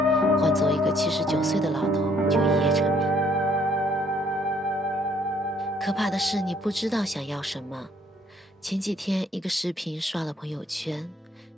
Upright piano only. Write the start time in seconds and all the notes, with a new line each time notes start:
Already playing: C2 G2 C3
0.22 G2
1.28 D#3
1.82 G2
2.18 G2
2.26 D3
2.34 A#3
2.42 D4
2.50 G4
2.58 D5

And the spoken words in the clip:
换做一个七十九岁的老头，就一夜成名。可怕的是，你不知道想要什么。前几天一个视频刷了朋友圈，